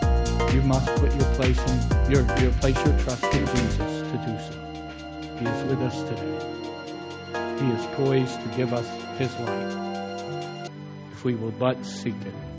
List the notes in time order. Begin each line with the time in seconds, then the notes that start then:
Already playing: F5 F6
0.02 A#1 A#3 F4 A#4 D#5 G#5, kick, closed hi-hat, shaker
0.16 shaker
0.25 A#1, snare, closed hi-hat, open hi-hat, shaker
0.40 A#3 F4 A#4 D#5 C6, closed hi-hat, shaker
0.49 kick, snare, clap, closed hi-hat, shaker
0.63 shaker
0.73 A#1, closed hi-hat, open hi-hat, shaker
0.87 A#3 F4 A#4 D#5 G#5, closed hi-hat, shaker
0.96 kick, closed hi-hat, shaker
1.10 snare, closed hi-hat, shaker
1.20 A#1 A#3 F4 A#4 D#5 G5, kick, closed hi-hat, open hi-hat, shaker
1.34 closed hi-hat, shaker
1.43 kick, snare, clap, closed hi-hat, shaker
1.58 A#3 F4 A#4 D#5 G#5, snare, closed hi-hat, shaker
1.67 A#1, snare, open hi-hat, shaker
1.81 closed hi-hat, shaker
1.91 G3 F4 B4 D5 G5, kick, closed hi-hat, shaker
2.05 closed hi-hat, shaker
2.15 G1, kick, closed hi-hat, open hi-hat, shaker
2.29 G3 F4 B4 D5 G5, closed hi-hat, shaker
2.38 kick, snare, clap, closed hi-hat, shaker
2.52 closed hi-hat, shaker
2.62 G1, snare, closed hi-hat, open hi-hat, shaker
2.75 G3 F4 B4 D5 G5, snare, closed hi-hat, shaker
2.85 kick, snare, closed hi-hat, shaker
2.99 snare, closed hi-hat, shaker
3.09 snare, closed hi-hat, open hi-hat, shaker
3.23 G3 F4 B4 D5 B5, snare, closed hi-hat, shaker
3.32 D2, snare, clap, closed hi-hat, shaker
3.46 G3 F4 B4 D5 G5, snare, closed hi-hat, shaker
3.57 D2, snare, clap, closed hi-hat, open hi-hat, shaker
3.70 G1, closed hi-hat, shaker
3.80 D#3 D#4 A#4 D5 F5 G5 F6, closed hi-hat, crash, shaker
3.94 D5, shaker
4.00 A#4, closed hi-hat, shaker
4.05 snare
4.18 shaker
4.27 closed hi-hat, shaker
4.41 shaker
4.51 closed hi-hat, shaker
4.65 shaker
4.75 closed hi-hat, shaker
4.88 snare, shaker
4.98 closed hi-hat, shaker
5.12 shaker
5.22 closed hi-hat, shaker
5.36 snare, shaker
5.45 C#3 F4 A#4 C#5 G#5, snare, open hi-hat, shaker
5.59 shaker
5.69 closed hi-hat, shaker
5.83 shaker
5.92 G#5, closed hi-hat, shaker
6.07 shaker
6.16 closed hi-hat, shaker
6.30 shaker
6.40 closed hi-hat, shaker
6.54 shaker
6.64 closed hi-hat, shaker
6.77 shaker
6.87 closed hi-hat, shaker
7.01 shaker
7.10 closed hi-hat, shaker
7.25 shaker
7.34 A#3 F4 A#4 D#5 G#5, snare, closed hi-hat, shaker
7.48 closed hi-hat, shaker
7.58 closed hi-hat, shaker
7.72 shaker
7.82 snare, closed hi-hat, shaker
7.96 shaker
8.05 closed hi-hat, shaker
8.19 shaker
8.29 closed hi-hat, shaker
8.43 shaker
8.52 closed hi-hat, shaker
8.66 snare, shaker
8.76 closed hi-hat, shaker
8.90 shaker
8.99 closed hi-hat, shaker
9.14 snare, shaker
9.22 snare, open hi-hat, shaker
9.37 shaker
9.47 G3 F4 B4 D5 G5, closed hi-hat, shaker
9.61 shaker
9.67 B4, closed hi-hat, shaker
9.85 D5, shaker
9.94 closed hi-hat, shaker
10.08 shaker
10.18 closed hi-hat, shaker
10.32 shaker
10.42 closed hi-hat, shaker
10.55 shaker
10.65 closed hi-hat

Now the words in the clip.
you must put your place in your, your place your trust in Jesus to do so. He is with us today. He is poised to give us His light. If we will but seek it,